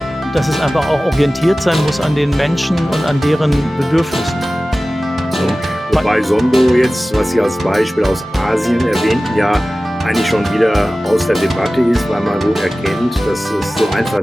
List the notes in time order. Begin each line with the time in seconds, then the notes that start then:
Already playing: C2 C3 G3 C4 E4 G4 A4 E5
0.22 G4 G5
0.37 floor tom
0.51 G3 C4 E4 G4 A4, snare, tambourine
0.68 mid tom
0.81 C4 E4 G4, floor tom, tambourine
1.12 C2 C3 G3 C4 E4 G4 E5, kick, floor tom, tambourine
1.41 G4, tambourine
1.57 floor tom
1.72 C2 G3 C4 E4 G4 C5 B5, snare, tambourine
1.88 floor tom, mid tom
2.01 C5, mid tom, tambourine
2.32 C2 C3 G3 C4 E4 G4 A4, kick, floor tom, mid tom, tambourine
2.63 G4
2.77 floor tom
2.92 G3 C4 E4 G4 A4, snare, tambourine
3.07 mid tom
3.22 F2 F3 A3 C4 G4 A4, floor tom, tambourine
3.52 F2 C3 F3 A3 C4 A4, kick, floor tom, tambourine
3.81 F3 A3 C4 F4 A4, tambourine
3.98 floor tom
4.11 F2 F3 A3 C4 A4 F5, snare, tambourine
4.28 floor tom, mid tom
4.41 C5, mid tom, tambourine
4.72 F2 C3 F3 A3 C4 A4 E5, kick, floor tom, mid tom, tambourine
5.03 G4
5.18 floor tom
5.31 F3 A3 C4 A4 D5, snare, tambourine
5.36 A4
5.48 mid tom
5.62 A3 C4 G4 A4, floor tom, tambourine
5.66 F3
5.92 F2 C3 F3 A3 C4 A4 C5, kick, floor tom, tambourine
6.22 F3 A3 C4 F4 A4 B4, tambourine
6.39 floor tom
6.53 F2 F3 A3 C4 A4 C5, snare, tambourine
6.68 floor tom
6.83 C5, mid tom, tambourine
7.14 F2 C3 F3 A3 C4 A4, kick, floor tom, tambourine
7.44 G4, tambourine
7.60 floor tom
7.74 F3 A3 C4 A4, tambourine
8.03 F3 A3 C4 G4 A4, kick, floor tom, tambourine
8.34 F2 D3 F3 A3 D4 F4 C5, kick, floor tom, tambourine
8.63 F3 A3 D4 F4, tambourine
8.80 floor tom
8.93 F2 F3 A3 D4 F4 A4 A5, snare, tambourine
9.10 floor tom, mid tom
9.25 B4, mid tom
9.53 F2 D3 F3 A3 D4 F4 A4 G5, kick, floor tom, mid tom, tambourine
9.85 G4
10.00 floor tom
10.14 F3 A3 D4 F4 A4 F5, snare, tambourine
10.30 mid tom
10.44 F3 A3 D4 F4 G4, floor tom, tambourine
10.74 F2 D3 F3 A3 D4 F4 E5, kick, floor tom, tambourine
11.04 F4 D5, tambourine
11.20 floor tom
11.35 F2 F3 A3 D4 F4 A4 E5, snare, tambourine
11.50 floor tom, mid tom
11.65 B4, mid tom
11.93 F2 D3 F3 A3 D4 F4 A4 D5, kick, floor tom, mid tom, tambourine
12.26 G4
12.41 floor tom
12.55 F3 A3 D4 F4 A4, snare, tambourine
12.71 mid tom
12.85 A3 D4 F4 G4, floor tom, tambourine
12.89 F3
13.16 G2 D3 G3 B3 D4 G4 B4, kick, floor tom, tambourine
13.45 G4, tambourine
13.62 floor tom
13.71 A5
13.75 G2 G3 D4 G4 B4 G5, snare, tambourine
13.92 floor tom, mid tom
14.06 C5, mid tom, tambourine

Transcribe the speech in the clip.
dass es einfach auch orientiert sein muss an den Menschen und an deren Bedürfnissen. So. Mhm. Wobei Sondo jetzt, was Sie als Beispiel aus Asien erwähnten, ja eigentlich schon wieder aus der Debatte ist, weil man wohl erkennt, dass es so einfach